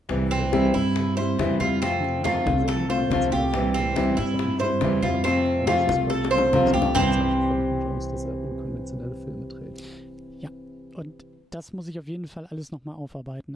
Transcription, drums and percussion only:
0.09 high bongo medium
0.09 high conga soft
0.31 high bongo soft
0.31 high conga soft
0.53 high bongo medium
0.53 high conga medium
0.74 high bongo soft
0.74 high conga soft
0.96 high bongo medium
0.96 high conga soft
1.18 high bongo soft
1.18 high conga soft
1.39 high bongo medium
1.39 low bongo medium
1.39 high conga medium
1.61 high conga medium
1.82 high bongo medium
1.82 high conga soft
2.04 high bongo soft
2.04 high conga soft
2.25 high bongo medium
2.25 high conga medium
2.47 high bongo soft
2.47 high conga medium
2.68 high bongo medium
2.68 high conga soft
2.90 high bongo soft
2.90 high conga soft
3.11 high bongo medium
3.11 low bongo medium
3.11 high conga medium
3.32 high conga medium
3.53 high bongo medium
3.53 high conga soft
3.75 high bongo soft
3.75 high conga soft
3.96 high bongo medium
3.96 high conga medium
4.18 high bongo soft
4.18 high conga soft
4.39 high bongo medium
4.39 high conga soft
4.60 high bongo soft
4.60 high conga soft
4.81 high bongo medium
4.81 low bongo medium
4.81 high conga medium
5.03 high conga medium
5.25 high bongo medium
5.25 high conga soft
5.46 high bongo soft
5.46 high conga soft
5.67 high bongo medium
5.67 high conga loud
5.89 high bongo soft
5.89 high conga loud
6.10 high bongo medium
6.10 high conga soft
6.25 high bongo medium
6.33 high conga soft
6.38 low bongo medium
6.53 low bongo medium
6.53 high conga medium
6.67 low bongo medium
6.75 high conga medium
6.82 low bongo medium
6.96 low bongo loud
6.96 low conga loud

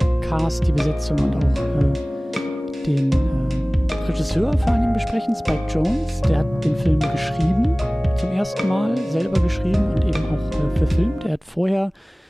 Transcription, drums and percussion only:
0.00 kick loud
0.00 closed hi-hat medium
0.39 closed hi-hat medium
0.62 kick medium
0.78 cross-stick loud
0.78 closed hi-hat medium
1.18 closed hi-hat medium
1.41 kick medium
1.56 closed hi-hat medium
1.81 kick medium
1.95 closed hi-hat medium
2.33 cross-stick loud
2.33 closed hi-hat medium
2.74 open hi-hat soft
2.97 closed hi-hat soft
3.12 kick loud
3.12 closed hi-hat medium
3.51 closed hi-hat medium
3.74 kick medium
3.89 cross-stick loud
3.89 closed hi-hat medium
4.29 closed hi-hat medium
4.53 kick medium
4.67 kick medium
4.67 closed hi-hat medium
5.07 closed hi-hat medium
5.45 cross-stick loud
5.45 closed hi-hat medium
5.85 open hi-hat soft
6.09 closed hi-hat soft
6.24 kick loud
6.24 closed hi-hat medium
6.62 closed hi-hat medium
6.86 kick medium
7.01 cross-stick loud
7.01 closed hi-hat medium
7.40 closed hi-hat medium
7.65 kick medium
7.79 closed hi-hat medium
8.04 kick medium
8.18 closed hi-hat medium
8.56 cross-stick loud
8.56 closed hi-hat medium
8.97 open hi-hat soft
9.20 closed hi-hat soft
9.35 kick loud
9.35 closed hi-hat medium
9.74 kick medium
9.74 closed hi-hat medium
9.97 kick medium
10.13 cross-stick loud
10.13 closed hi-hat medium
10.52 closed hi-hat medium
10.76 kick medium
10.90 kick medium
10.90 closed hi-hat medium

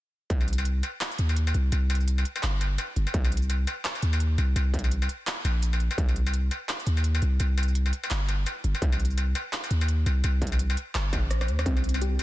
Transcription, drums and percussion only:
0.30 kick loud
0.30 closed hi-hat medium
0.41 struck metal medium
0.48 closed hi-hat medium
0.53 closed hi-hat medium
0.58 struck metal medium
0.58 shaker soft
0.65 closed hi-hat medium
0.83 closed hi-hat medium
0.83 struck metal medium
0.83 shaker soft
1.01 clap loud
1.01 closed hi-hat medium
1.01 struck metal medium
1.11 shaker medium
1.18 closed hi-hat medium
1.29 struck metal medium
1.29 shaker soft
1.36 closed hi-hat medium
1.47 struck metal medium
1.54 closed hi-hat soft
1.72 closed hi-hat medium
1.72 struck metal medium
1.90 closed hi-hat medium
1.90 struck metal medium
1.95 closed hi-hat medium
2.00 shaker soft
2.08 closed hi-hat medium
2.18 struck metal medium
2.25 closed hi-hat medium
2.36 struck metal medium
2.43 clap loud
2.43 closed hi-hat medium
2.61 closed hi-hat medium
2.61 struck metal medium
2.78 closed hi-hat medium
2.78 struck metal medium
2.78 shaker medium
2.96 closed hi-hat soft
3.07 struck metal medium
3.14 kick loud
3.14 closed hi-hat medium
3.25 struck metal medium
3.32 closed hi-hat medium
3.37 closed hi-hat medium
3.42 shaker soft
3.50 closed hi-hat medium
3.50 struck metal medium
3.67 closed hi-hat medium
3.67 struck metal medium
3.67 shaker soft
3.85 clap loud
3.85 closed hi-hat medium
3.95 struck metal medium
3.95 shaker medium
4.02 closed hi-hat medium
4.13 struck metal medium
4.13 shaker soft
4.20 closed hi-hat medium
4.38 closed hi-hat soft
4.38 struck metal soft
4.56 closed hi-hat medium
4.56 struck metal medium
4.74 kick medium
4.74 closed hi-hat soft
4.79 closed hi-hat medium
4.84 struck metal medium
4.84 shaker soft
4.91 closed hi-hat medium
5.02 struck metal medium
5.09 closed hi-hat medium
5.09 shaker soft
5.27 clap loud
5.27 closed hi-hat medium
5.27 struck metal medium
5.45 closed hi-hat medium
5.45 struck metal medium
5.62 closed hi-hat medium
5.62 shaker medium
5.73 struck metal medium
5.80 closed hi-hat soft
5.91 struck metal medium
5.98 kick loud
5.98 closed hi-hat medium
6.09 struck metal soft
6.16 closed hi-hat soft
6.27 struck metal medium
6.27 shaker soft
6.33 closed hi-hat medium
6.51 closed hi-hat medium
6.51 struck metal medium
6.51 shaker soft
6.69 clap loud
6.69 closed hi-hat medium
6.69 struck metal medium
6.80 shaker medium
6.87 closed hi-hat medium
6.97 struck metal soft
6.97 shaker soft
7.04 closed hi-hat medium
7.15 struck metal medium
7.22 closed hi-hat soft
7.40 closed hi-hat medium
7.40 struck metal medium
7.58 closed hi-hat soft
7.58 struck metal medium
7.63 closed hi-hat medium
7.68 shaker soft
7.75 closed hi-hat medium
7.86 struck metal soft
7.93 closed hi-hat medium
8.04 struck metal medium
8.11 clap loud
8.11 closed hi-hat medium
8.29 closed hi-hat medium
8.29 struck metal medium
8.46 closed hi-hat medium
8.46 struck metal medium
8.46 shaker medium
8.64 closed hi-hat soft
8.75 struck metal medium
8.82 kick loud
8.82 closed hi-hat medium
8.92 struck metal medium
9.00 closed hi-hat soft
9.05 closed hi-hat medium
9.10 shaker soft
9.18 closed hi-hat medium
9.18 struck metal medium
9.35 closed hi-hat medium
9.35 struck metal medium
9.35 shaker soft
9.53 clap loud
9.53 closed hi-hat medium
9.64 struck metal medium
9.64 shaker medium
9.71 closed hi-hat medium
9.81 struck metal medium
9.81 shaker soft
9.88 closed hi-hat medium
10.06 closed hi-hat soft
10.06 struck metal medium
10.24 closed hi-hat medium
10.24 struck metal medium
10.42 kick medium
10.42 closed hi-hat medium
10.47 closed hi-hat medium
10.52 struck metal medium
10.52 shaker soft
10.59 closed hi-hat medium
10.70 struck metal medium
10.77 closed hi-hat medium
10.77 shaker soft
10.95 clap loud
10.95 closed hi-hat medium
10.95 struck metal medium
11.13 kick medium
11.13 closed hi-hat medium
11.13 struck metal medium
11.31 cross-stick medium
11.31 closed hi-hat medium
11.31 shaker medium
11.41 cross-stick medium
11.41 struck metal medium
11.48 closed hi-hat soft
11.59 cross-stick medium
11.59 struck metal medium
11.66 kick loud
11.66 closed hi-hat medium
11.77 struck metal medium
11.84 closed hi-hat medium
11.89 closed hi-hat medium
11.94 struck metal medium
11.94 shaker soft
12.01 closed hi-hat medium

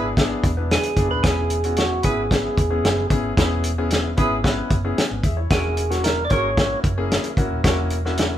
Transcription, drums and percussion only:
0.17 kick medium
0.17 snare medium
0.17 closed hi-hat medium
0.44 kick medium
0.44 closed hi-hat medium
0.71 snare loud
0.71 closed hi-hat medium
0.83 closed hi-hat soft
0.96 kick medium
0.96 closed hi-hat medium
1.23 kick loud
1.23 snare loud
1.23 closed hi-hat medium
1.50 closed hi-hat medium
1.64 closed hi-hat soft
1.76 snare medium
1.76 closed hi-hat medium
2.03 kick medium
2.03 closed hi-hat medium
2.31 kick medium
2.31 snare loud
2.31 closed hi-hat medium
2.58 kick medium
2.58 closed hi-hat medium
2.85 snare loud
2.85 closed hi-hat medium
3.10 kick medium
3.10 closed hi-hat medium
3.37 kick medium
3.37 snare loud
3.37 closed hi-hat medium
3.64 closed hi-hat medium
3.90 snare medium
3.90 closed hi-hat medium
4.17 kick medium
4.17 closed hi-hat medium
4.44 kick medium
4.44 snare medium
4.44 closed hi-hat medium
4.70 kick medium
4.70 closed hi-hat medium
4.98 snare loud
4.98 closed hi-hat medium
5.23 kick medium
5.23 closed hi-hat medium
5.50 kick loud
5.50 snare loud
5.50 closed hi-hat medium
5.77 closed hi-hat medium
5.91 snare soft
5.91 closed hi-hat soft
6.04 snare medium
6.04 closed hi-hat medium
6.30 kick medium
6.30 closed hi-hat medium
6.57 kick medium
6.57 snare medium
6.57 closed hi-hat medium
6.84 kick medium
6.84 closed hi-hat medium
7.11 snare loud
7.11 closed hi-hat medium
7.24 closed hi-hat soft
7.37 kick medium
7.37 closed hi-hat medium
7.64 kick medium
7.64 snare loud
7.64 closed hi-hat medium
7.90 closed hi-hat medium
8.05 snare soft
8.17 snare loud
8.17 closed hi-hat medium

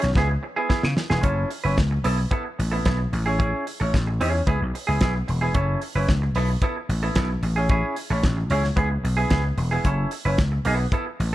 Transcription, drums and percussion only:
0.02 snare soft
0.02 closed hi-hat soft
0.15 kick loud
0.15 snare medium
0.70 kick loud
0.70 snare medium
0.83 snare medium
0.97 snare loud
1.10 snare medium
1.23 kick loud
1.23 closed hi-hat medium
1.51 open hi-hat medium
1.78 kick loud
1.78 snare loud
1.78 closed hi-hat soft
2.04 open hi-hat medium
2.31 kick loud
2.31 closed hi-hat medium
2.60 open hi-hat medium
2.85 kick loud
2.85 snare loud
2.85 closed hi-hat medium
3.13 open hi-hat medium
3.40 kick loud
3.40 closed hi-hat medium
3.67 open hi-hat medium
3.94 kick loud
3.94 snare medium
3.94 closed hi-hat medium
4.21 open hi-hat medium
4.47 kick loud
4.47 closed hi-hat medium
4.75 open hi-hat medium
5.01 kick loud
5.01 snare loud
5.01 closed hi-hat medium
5.28 open hi-hat medium
5.54 kick loud
5.54 closed hi-hat medium
5.82 open hi-hat medium
6.08 kick loud
6.08 snare medium
6.08 closed hi-hat soft
6.35 open hi-hat medium
6.62 kick loud
6.62 closed hi-hat medium
6.90 open hi-hat medium
7.15 kick loud
7.15 snare loud
7.15 closed hi-hat medium
7.43 open hi-hat medium
7.69 kick loud
7.69 closed hi-hat medium
7.96 open hi-hat medium
8.23 kick loud
8.23 snare loud
8.23 closed hi-hat medium
8.50 open hi-hat medium
8.64 snare soft
8.77 kick loud
8.77 closed hi-hat medium
9.05 open hi-hat medium
9.30 kick loud
9.30 snare loud
9.30 closed hi-hat medium
9.58 open hi-hat medium
9.85 kick loud
9.85 closed hi-hat medium
10.11 open hi-hat medium
10.38 kick loud
10.38 snare medium
10.38 closed hi-hat medium
10.65 open hi-hat medium
10.92 kick medium
10.92 closed hi-hat medium
11.20 open hi-hat medium

